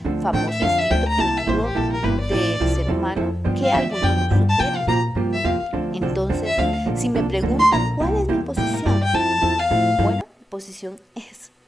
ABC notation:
X:1
M:4/4
L:1/16
Q:"Swing" 1/4=211
K:F
V:1 name="Fiddle"
z4 g2 e2 f2 e2 g2 b2 | a2 e2 c2 G2 A2 B2 =B2 d2- | d8 z8 | z2 f2 e2 d2 g2 z4 a2 |
g2 f2 b2 z4 e2 f2 z2 | z8 z2 e2 f2 z2 | z8 z2 c'2 b2 z2 | z8 g2 B2 d2 g2 |
a6 f8- f z |]
V:2 name="Hollow-body jazz guitar"
[D,F,CDA]2 z2 [D,F,CDA]2 z2 [D,F,CDA]2 z2 [D,F,CDA]2 z2 | [C,G,B,EG]2 z2 [C,G,B,EG]2 z2 [C,G,B,EG]2 z2 [C,G,B,EG]2 z2 | [F,CEA]2 z2 [F,CEA]2 z2 [F,CEA]2 z2 [F,CEA]2 z2 | [D,F,=B,DG]2 z2 [D,F,B,DG]2 z2 [D,F,B,DG]2 z2 [D,F,B,DG]2 z2 |
[C,F,B,FG]2 z2 [C,F,B,FG]2 z2 [C,F,B,FG]2 z2 [C,F,B,FG]2 z2 | [D,F,CDA]2 z2 [D,F,CDA]2 z2 [D,F,CDA]2 z2 [D,F,CDA]2 z2 | [D,F,B,DA]2 z2 [D,F,B,DA]2 z2 [D,F,B,DA]2 z2 [D,F,B,DA]2 z2 | [C,G,B,EG]2 z2 [C,G,B,EG]2 z2 [C,G,B,EG]2 z2 [C,G,B,EG]2 z2 |
[F,CEA]2 z2 [F,CEA]2 z2 [F,CEA]2 z2 [F,CEA]2 z2 |]
V:3 name="Upright bass" clef=bass
D,,4 A,,4 F,,4 D,,4 | C,,4 A,,,4 B,,,4 G,,,4 | A,,,4 C,,4 E,,4 F,,4 | G,,4 E,,4 F,,4 G,,4 |
C,4 B,,4 G,,4 E,,2 z2 | D,,4 C,,4 F,,4 D,,4 | B,,,4 C,,4 D,,4 B,,,4 | C,,4 E,,4 A,,4 G,,4 |
F,,4 E,,4 A,,4 G,,4 |]